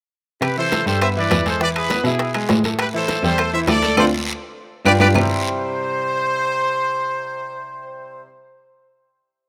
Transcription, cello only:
0.42 0.83 C3 medium
0.86 1.28 G2 medium
1.31 1.99 E2 medium
2.04 2.46 B2 medium
2.50 3.18 A2 medium
3.23 3.64 E2 medium
3.67 3.95 D2 medium
3.97 4.08 D2 medium
4.85 4.96 G2 medium
4.99 5.11 G2 medium
5.15 8.23 C3 medium

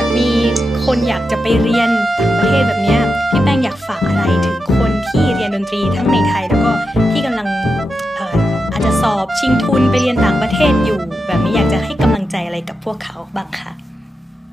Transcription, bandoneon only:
1.05 1.28 E5 medium
1.29 1.71 C5 medium
1.73 3.39 F5 loud
3.34 3.69 C5 medium
3.70 3.75 D5 medium
3.82 3.88 E5 medium
3.89 3.95 D5 medium
3.95 4.15 E5 medium
4.15 4.25 F5 medium
4.27 4.57 C5 medium
4.60 4.65 D5 medium
4.72 5.06 E5 loud
5.06 5.11 G5 loud
5.17 5.48 F#5 loud
5.51 5.56 E5 medium
5.62 5.93 D5 medium
5.97 6.01 F#5 loud
6.08 6.39 A#5 loud
6.42 6.47 A5 medium
6.53 6.84 F5 loud
6.87 6.91 G5 medium
6.99 7.33 E5 loud
7.32 7.36 F5 medium
7.45 7.79 G5 loud
7.79 7.83 E5 medium
7.90 8.25 C#5 medium
8.25 8.35 D5 medium
8.38 8.68 E5 loud
8.72 8.76 C#5 medium
8.83 9.14 D5 loud
9.17 9.22 E5 medium
9.29 9.60 F5 loud
9.62 9.67 D5 medium
9.73 10.05 D5 medium
10.07 10.12 E5 medium
10.18 10.50 F5 loud
10.53 10.63 F5 medium
10.64 10.96 C5 loud
10.98 11.04 E5 medium
11.11 11.45 D5 medium
11.44 11.55 C5 medium
11.54 11.89 E5 medium
11.89 11.94 D5 medium
12.02 12.15 A4 loud

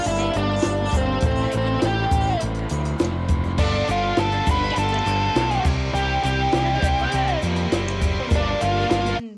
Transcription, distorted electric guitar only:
3.58 3.87 B3 loud
3.58 3.88 D4 loud
3.58 3.89 G4 loud
3.88 4.16 B3 medium
3.88 4.18 D4 loud
3.88 4.19 G4 loud
4.18 4.45 B3 medium
4.18 4.46 D4 medium
4.18 4.47 G4 loud
4.47 4.75 B3 loud
4.47 4.75 D4 loud
4.47 4.77 G4 loud
4.76 5.05 B3 medium
4.76 5.06 D4 medium
4.76 5.07 G4 loud
5.06 5.34 B3 medium
5.06 5.35 D4 loud
5.06 5.37 G4 medium
5.35 5.63 B3 loud
5.35 5.63 D4 loud
5.35 5.66 G4 loud
5.65 5.93 E3 loud
5.65 5.94 C4 loud
5.65 5.94 E4 loud
5.65 5.96 G4 loud
5.94 6.23 E3 loud
5.94 6.24 C4 loud
5.94 6.25 E4 loud
5.94 6.25 G4 loud
6.24 6.53 E3 medium
6.24 6.54 C4 loud
6.24 6.54 E4 medium
6.24 6.56 G4 loud
6.54 6.81 E3 loud
6.54 6.82 C4 medium
6.54 6.83 E4 medium
6.54 6.84 G4 medium
6.82 7.11 E3 medium
6.82 7.12 C4 loud
6.82 7.13 E4 loud
6.82 7.13 G4 loud
7.13 7.40 E3 medium
7.13 7.41 C4 medium
7.13 7.42 E4 medium
7.13 7.42 G4 loud
7.42 7.70 E3 medium
7.42 7.71 C4 loud
7.42 7.72 E4 loud
7.42 7.72 G4 loud
7.71 7.99 E3 loud
7.71 8.00 C4 loud
7.71 8.01 E4 loud
7.71 8.02 G4 loud
8.00 8.28 E3 medium
8.00 8.28 C4 loud
8.00 8.29 E4 loud
8.00 8.29 G4 loud
8.30 8.59 G3 loud
8.30 8.60 A#3 loud
8.30 8.60 D4 loud
8.60 8.88 G3 medium
8.60 8.88 A#3 medium
8.60 8.89 D4 loud
8.89 9.17 G3 medium
8.89 9.18 A#3 medium
8.89 9.19 D4 loud

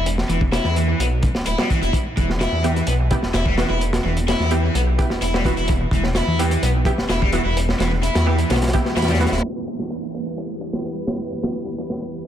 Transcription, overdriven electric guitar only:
0.29 0.41 E3 medium
0.53 0.75 E4 loud
0.76 0.99 E3 medium
1.00 1.05 B3 medium
1.47 1.58 E4 loud
1.59 1.67 G3 medium
1.71 1.79 E3 medium
1.82 1.93 E4 loud
2.17 2.29 E3 medium
2.41 2.63 E4 loud
2.64 2.86 E3 medium
2.87 2.92 B3 medium
3.34 3.45 E4 loud
3.46 3.54 G3 medium
3.58 3.66 E3 medium
3.70 3.80 E4 loud
4.05 4.16 E3 medium
4.28 4.50 E4 loud
4.52 4.74 E3 medium
4.75 4.80 B3 medium
5.22 5.33 E4 loud
5.34 5.42 G3 medium
5.45 5.54 E3 medium
5.58 5.68 E4 loud
5.93 6.04 E3 medium
6.16 6.38 E4 loud
6.39 6.61 E3 medium
6.63 6.68 B3 medium
7.10 7.20 E4 loud
7.21 7.29 G3 medium
7.33 7.41 E3 loud
7.45 7.56 E4 loud
7.80 7.91 E3 medium
8.03 8.25 E4 loud
8.27 8.49 E3 medium
8.50 8.55 B3 medium
8.97 9.07 E4 loud
9.09 9.17 G3 medium
9.20 9.29 E3 loud
9.32 9.43 E4 loud

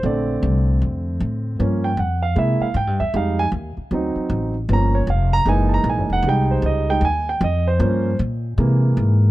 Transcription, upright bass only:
0.03 0.41 A#1 medium
0.43 0.80 C2 medium
0.82 1.19 F2 medium
1.20 1.58 A2 medium
1.60 1.97 G2 medium
1.97 2.35 F2 medium
2.36 2.59 C3 medium
2.60 muted upright bass stroke soft
2.74 2.87 G#2 medium
2.87 3.00 G2 medium
3.00 3.13 E2 medium
3.14 3.51 F2 medium
3.52 3.76 D#2 medium
3.77 muted upright bass stroke soft
3.91 4.15 D2 medium
4.15 muted upright bass stroke soft
4.30 4.68 A1 medium
4.69 5.06 G1 medium
5.07 5.45 F1 medium
5.46 5.83 F#1 medium
5.84 5.98 A#1 medium
5.98 6.09 F#1 medium
6.10 6.22 E1 medium
6.23 6.62 C2 medium
6.62 7.00 C#2 medium
7.01 7.40 D#2 medium
7.41 7.79 F2 loud
7.80 8.18 G2 medium
8.19 8.57 A#2 medium
8.58 8.96 C3 medium
8.97 9.30 G#2 loud

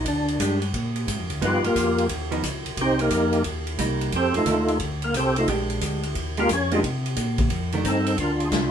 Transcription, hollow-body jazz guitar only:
0.40 0.60 G#3 soft
0.40 0.60 D4 medium
0.40 0.61 G4 medium
1.41 1.61 F3 medium
1.41 1.62 B3 medium
1.41 1.62 D#4 medium
2.31 2.42 F3 medium
2.31 2.42 B3 medium
2.31 2.43 D#4 medium
3.79 4.13 G3 medium
3.79 4.13 A#3 medium
3.79 4.13 D#4 medium
4.46 4.66 D#3 medium
4.46 4.67 A3 medium
4.46 4.67 D4 medium
5.49 6.00 G#3 medium
5.49 6.00 D4 medium
5.49 6.00 G4 medium
6.38 6.48 G#3 medium
6.38 6.49 D4 medium
6.38 6.49 G4 medium
6.72 6.82 A#3 medium
6.72 6.83 D#4 medium
6.72 6.83 G4 medium
7.74 7.84 D#3 medium
7.74 7.85 A3 medium
7.74 7.85 D4 medium

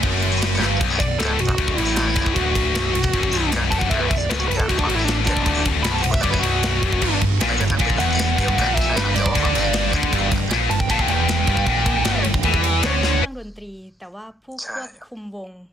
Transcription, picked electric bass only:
0.03 0.57 F#1 medium
0.61 0.79 G1 medium
0.81 0.99 B0 loud
1.00 1.18 B0 medium
1.19 1.37 C#1 loud
1.39 1.57 B0 medium
1.58 1.76 D1 loud
1.77 2.13 A1 loud
2.16 2.34 B0 medium
2.36 2.72 D1 medium
2.74 2.92 B0 medium
2.94 3.12 B0 medium
3.13 3.31 F#1 loud
3.32 3.69 B0 loud
3.72 3.90 F#1 medium
3.91 4.09 B0 loud
4.11 4.29 B0 medium
4.30 4.48 C#1 loud
4.50 4.67 B0 medium
4.70 4.87 D1 loud
4.87 5.24 A1 loud
5.28 5.45 B0 loud
5.46 5.82 D1 loud
5.84 6.03 B0 loud
6.04 6.22 B0 medium
6.24 6.42 F#1 medium
6.43 6.79 B0 loud
6.83 7.01 F#1 medium
7.03 7.20 G1 loud
7.22 7.39 G1 medium
7.41 7.59 A#1 loud
7.60 7.78 G1 medium
7.80 7.97 A#1 loud
8.00 8.35 E1 loud
8.38 8.56 G1 loud
8.58 8.94 A#1 medium
8.96 9.14 G1 loud
9.16 9.34 G1 medium
9.36 9.53 D2 loud
9.54 9.90 G1 loud
9.93 10.11 D2 loud
10.13 10.31 G1 loud
10.32 10.49 G1 medium
10.50 10.68 A#1 loud
10.69 10.88 G1 medium
10.90 11.08 A#1 medium
11.08 11.45 E1 loud
11.48 11.66 G1 loud
11.66 12.03 A#1 loud
12.05 12.23 G1 loud
12.24 12.43 G1 medium
12.44 12.80 E2 loud
12.83 13.19 D2 loud
13.22 13.26 E1 medium

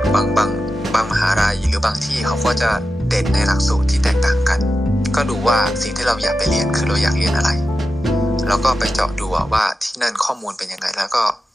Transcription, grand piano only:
0.00 0.83 D5 medium
0.05 3.26 F3 soft
0.05 2.18 A3 soft
0.05 2.22 B3 medium
0.05 3.27 D4 medium
2.20 3.26 A3 soft
2.20 3.28 B3 soft
3.21 6.44 E3 soft
3.21 4.56 G3 soft
3.32 6.50 D4 soft
4.14 5.42 B4 medium
4.58 6.46 G3 soft
4.58 6.46 A3 soft
4.58 6.47 C4 soft
5.48 6.21 C5 medium
6.23 7.23 D5 medium
6.47 8.03 F3 medium
6.47 8.04 A3 soft
6.47 8.06 C4 soft
6.47 8.07 E4 medium
7.28 7.90 F4 soft
7.68 8.22 A4 soft
8.04 9.59 F3 soft
8.04 9.59 A3 soft
8.04 9.59 B3 soft
8.09 9.59 E4 medium

